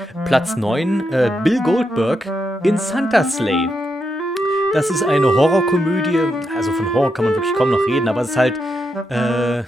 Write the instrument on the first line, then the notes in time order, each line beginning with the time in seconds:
recorder
0.13 F3
0.47 A3
0.64 F#3
0.82 E4
1.19 G#3
1.38 A3
1.55 B3
1.89 A#3
2.07 A3
2.24 G3
2.60 F3
2.78 G3
2.95 A3
3.15 C4
3.31 D4
3.49 C4
3.67 D4
4.01 D#4
4.19 F4
4.35 G4
4.71 A4
4.90 F4
5.06 G4
5.42 F4
5.76 D#4
6.12 E4
6.32 D4
6.48 E4
6.83 F4
7.01 G4
7.19 A4
7.38 F4
7.55 G4
7.90 F4
8.08 D4
8.26 D#4
8.59 D4
8.94 G3
9.13 A3
9.29 A#3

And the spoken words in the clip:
Platz 9, äh, Bill Goldberg in Santa Slay. Das ist eine Horrorkomödie. Also von Horror kann man wirklich kaum noch reden, aber es ist halt äh,